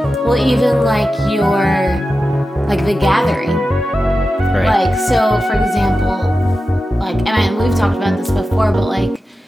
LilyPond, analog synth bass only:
\new Staff \with { instrumentName = "Analog synth bass" } { \clef bass \time 4/4 \key cis \dorian \tempo 4 = 131 cis,16 r16 cis,16 cis,16 cis,16 r16 cis,16 cis,16 cis,16 r16 cis,16 r16 e,16 r16 e,16 r16 | cis,16 r16 cis,16 cis,16 cis,16 r16 cis,16 cis,16 cis,16 r16 cis,16 r16 e,16 r16 e,16 r16 | fis,,16 r16 fis,,16 fis,,16 fis,,16 r16 fis,,16 fis,,16 fis,,16 r16 fis,,16 r16 ais,,16 r16 ais,,16 r16 | fis,,16 r16 fis,,16 fis,,16 fis,,16 r16 fis,,16 fis,,16 fis,,16 r16 fis,,16 r16 ais,,16 r16 ais,,16 r16 |
fis,,16 r16 fis,,16 fis,,16 fis,,16 r16 fis,16 r16 fis,,16 r16 fis,,16 fis,,16 gis,,16 r16 ais,,16 r16 | }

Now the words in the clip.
Well, even like your like the gathering. Right. Like so for example, like and I and we've talked about this before, but like